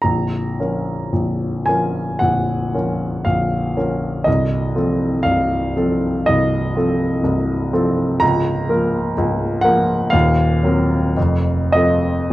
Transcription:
<<
  \new Staff \with { instrumentName = "Grand piano" } { \time 4/4 \key bes \minor \tempo 4 = 59 bes''4. aes''8 ges''4 f''4 | ees''4 f''4 ees''4. r8 | bes''4. ges''8 f''4. ees''8 | }
  \new Staff \with { instrumentName = "Grand piano" } { \clef bass \time 4/4 \key bes \minor <bes,,, bes,,>8 <f des' bes'>8 <bes,,, bes,,>8 <f des' bes'>8 <bes,,, bes,,>8 <f des' bes'>8 <bes,,, bes,,>8 <f des' bes'>8 | <c,, c,>8 <f c' a'>8 <c,, c,>8 <f c' a'>8 <c,, c,>8 <f c' a'>8 <c,, c,>8 <f c' a'>8 | <des,, des,>8 <f bes bes'>8 <des,, des,>8 <f bes bes'>8 <ees,, ees,>8 <ges c' bes'>8 <f,, f,>8 <f c' a'>8 | }
>>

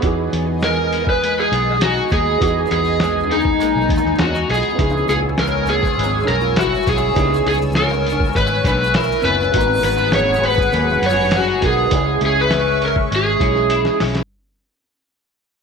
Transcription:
<<
  \new Staff \with { instrumentName = "Analog synth pad" } { \time 4/4 \key cis \dorian \tempo 4 = 101 << { gis''1~ | gis''1 | <gis'' e'''>1~ | <gis'' e'''>1 |
<b' fis''>1 | <e'' cis'''>1 | } \\ { dis''1~ | dis''1 | cis''1~ | cis''1 |
gis'1~ | gis'1 | } >> }
  \new Staff \with { instrumentName = "Electric slide guitar" } { \time 4/4 \key cis \dorian r4 ais'8. b'8 gis'8. fis'8 gis'8~ | gis'8 gis'4 dis'4. fis'8 gis'8~ | gis'8 gis'8 ais'8 gis'4 ais'8 fis'8 gis'8~ | gis'8 gis'8 ais'4 b'8 b'8 ais'8 b'8~ |
b'8 b'8 cis''8 b'4 cis''8 fis'8 gis'8~ | gis'8 gis'16 b'8. ais'8 gis'4. r8 | }
  \new Staff \with { instrumentName = "Upright piano" } { \time 4/4 \key cis \dorian <b dis' fis' gis'>1 | <b dis' fis' gis'>1 | <b dis' e' gis'>1 | <b dis' e' gis'>1 |
<b dis' fis' ais''>2.~ <b dis' fis' ais''>8 <b dis' fis' ais'>8 | <gis cis' e' gis'>2~ <gis cis' e' gis'>8 <gis cis' e' gis'>4. | }
  \new Staff \with { instrumentName = "Clean electric guitar" } { \time 4/4 \key cis \dorian e8 b8 gis8 b8 gis8 b8 dis'8 b8 | e8 b8 gis8 b8 gis8 b8 cis'16 dis'16 b8 | cis8 b8 gis8 b8 gis8 b8 e'8 b8 | cis8 b8 gis8 b8 gis8 b8 e'8 b8 |
gis,8 b8 fis8 b8 fis8 b8 cis'16 dis'16 b8 | cis8 cis'8 gis8 cis'8 gis8 cis'8 e'8 cis'8 | }
  \new Staff \with { instrumentName = "Fingered electric bass" } { \clef bass \time 4/4 \key cis \dorian e,8 e,2 b,,4 dis,8 | e,8 e,4. r16 b,,16 dis,16 dis,16 e,8 b,,16 r16 | cis,8 cis,4. gis,,8 b,,4 b,,8 | cis,8 cis,4. gis,,8 b,,4 fis,,8 |
gis,,8 gis,,4. dis,8 fis,4 b,,8 | cis,8 cis,4. gis,,8 b,,4 b,,8 | }
  \new DrumStaff \with { instrumentName = "Drums" } \drummode { \time 4/4 <hh bd>8 hh8 <hh sn>8 hh16 bd16 hh8 hh8 <hh sn>8 <hh bd>8 | <hh bd>8 hh8 <hh sn>8 hh16 bd16 hh8 <hh bd>16 sn16 <hh sn>8 hho16 hh16 | <hh bd>8 hh8 <hh sn>8 hh16 bd16 hh8 hh8 <hh sn>8 <hh bd>8 | <hh bd>8 hh8 <hh sn>8 hh16 bd16 <hh bd>8 <hh bd>8 <hh sn>8 hh8 |
<hh bd>8 hh8 <hh sn>8 hh16 bd16 hh8 hh8 <hh sn>8 <hh bd>8 | <hh bd>8 hh8 <hh sn>8 hh16 bd16 hh8 <hh bd>16 sn16 hh16 sn16 <hho sn>16 <hh sn>16 | }
>>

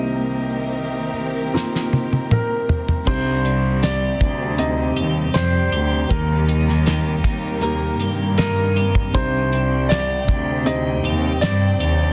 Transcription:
<<
  \new Staff \with { instrumentName = "Grand piano" } { \time 4/4 \key c \minor \tempo 4 = 79 ees''2. bes'4 | c''4 d''4 ees''4 c''4 | bes'2. bes'4 | c''4 d''4 ees''4 d''4 | }
  \new Staff \with { instrumentName = "Clean electric guitar" } { \time 4/4 \key c \minor r1 | c8 d'8 g'4. g'8 d'8 g'8 | ees8 ees'8 g'8 ees'8 bes8 g'8 ees'8 g'8 | c8 d'8 g'4. g'8 d'8 g'8 | }
  \new Staff \with { instrumentName = "Felt piano" } { \time 4/4 \key c \minor <bes c' ees' g'>4. r8 <bes c' ees' f'>2 | <c' d' ees' g'>2 <c' ees' g'>2 | <bes ees' g' bes'>2 <bes ees' g' bes'>2 | <d' ees' g' c''>2 <c' ees' g' c''>2 | }
  \new Staff \with { instrumentName = "Felt piano" } { \clef bass \time 4/4 \key c \minor <c, c>2.~ <c, c>8 r8 | c4. r2 r8 | ees4. r2 r8 | c4. r2 r8 | }
  \new Staff \with { instrumentName = "String section" } { \time 4/4 \key c \minor << { <c' g' bes'>1 | <c' g'>1 | <bes bes'>1 | <c' g''>1 | } \\ { <ees bes>1 | <c g>1~ | <c g>1~ | <c g>1 | } >> }
  \new Staff \with { instrumentName = "Cello section" } { \clef bass \time 4/4 \key c \minor r1 | c,4. d,4 ees,8 f,8 d,8 | ees,4. ees,4 g,4. | c,4. d,4 ees,8 g,8 ees,8 | }
  \new DrumStaff \with { instrumentName = "Drums" } \drummode { \time 4/4 r4 r4 sn16 sn16 tommh16 tommh16 toml8 tomfh16 tomfh16 | <cymc bd>8 hh8 <hh sn>8 <hh bd>8 hh8 hh8 <hh sn>8 hh8 | <hh bd>8 hh16 sn16 <hh sn>8 <hh bd>8 hh8 hh8 <hh sn>8 hh16 bd16 | <hh bd>8 hh8 <hh sn>8 <hh bd>8 hh8 hh8 <hh sn>8 hh8 | }
>>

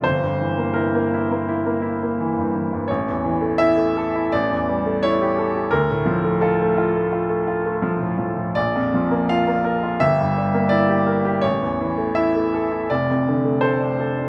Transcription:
<<
  \new Staff \with { instrumentName = "Grand piano" } { \time 4/4 \key d \minor \tempo 4 = 84 c''4 bes'2. | cis''4 e''4 d''4 cis''4 | bes'4 a'2. | d''4 f''4 e''4 d''4 |
cis''4 e''4 d''4 c''4 | }
  \new Staff \with { instrumentName = "Grand piano" } { \time 4/4 \key d \minor g,,16 g,16 e16 bes16 e'16 bes16 e'16 bes16 e'16 bes16 e'16 bes16 e16 g,16 e16 g,16 | a,,16 e,16 e16 a16 e'16 a16 a'16 e'16 a,,16 e,16 g16 a16 e'16 g'16 a'16 g'16 | d,16 a,16 f16 a16 f'16 a16 f'16 a16 f'16 a16 f'16 a16 f16 a,16 f16 a,16 | bes,,16 f,16 f16 bes16 f'16 bes16 bes'16 f'16 g,,16 g,16 g16 bes16 e'16 g'16 bes'16 g'16 |
a,,16 e,16 e16 a16 e'16 a16 a'16 e'16 f,,16 f,16 d16 a16 a'16 d'16 a'16 d'16 | }
>>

